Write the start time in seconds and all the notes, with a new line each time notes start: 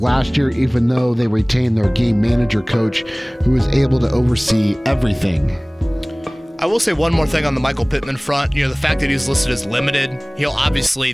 0.06 D#2 F#3 A3 C#4 A4, kick, closed hi-hat
0.30 closed hi-hat
0.52 closed hi-hat
0.76 closed hi-hat
0.97 cross-stick, closed hi-hat
1.20 muted upright bass stroke, cross-stick
1.39 F#2, kick, closed hi-hat
1.65 closed hi-hat
1.83 G#1 F#3 C4 E4 C5, kick, closed hi-hat
2.06 closed hi-hat
2.27 F#4 D5, kick, closed hi-hat
2.52 closed hi-hat
2.71 E4 B4, cross-stick, closed hi-hat
2.98 closed hi-hat
3.15 closed hi-hat
3.41 D2, kick, closed hi-hat
3.59 C#2 E3 B3 D#4 G#4, kick, closed hi-hat
4.05 closed hi-hat
4.29 closed hi-hat
4.47 E4 C#5, cross-stick, closed hi-hat
4.74 muted upright bass stroke, closed hi-hat
4.91 E2 F#4 D#5, kick, closed hi-hat
5.17 closed hi-hat
5.36 kick, closed hi-hat
5.81 E3 B3 D#4, kick, closed hi-hat
6.04 closed hi-hat
6.24 cross-stick, closed hi-hat
6.68 closed hi-hat
6.94 B1, closed hi-hat
7.12 A#1 G#3 C4 C#4 G#4, kick, closed hi-hat
7.57 closed hi-hat
7.81 kick, closed hi-hat
8.03 cross-stick, closed hi-hat
8.26 muted upright bass stroke, cross-stick, closed hi-hat
8.45 C#2, kick, closed hi-hat
8.70 closed hi-hat
8.89 D#2 G3 B3 C#4 F#4 C#5, kick, closed hi-hat
9.34 D#4 B4, kick, closed hi-hat
9.57 closed hi-hat
9.76 F#4 C#5, cross-stick, closed hi-hat
10.20 closed hi-hat
10.46 A1, closed hi-hat
10.65 G#1 F#3 B3 D#4 A#4 B4, kick, closed hi-hat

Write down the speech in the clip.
last year even though they retain their game manager coach who is able to oversee everything. I will say one more thing on the Michael Pittman front. You know, the fact that he's listed as limited, he'll obviously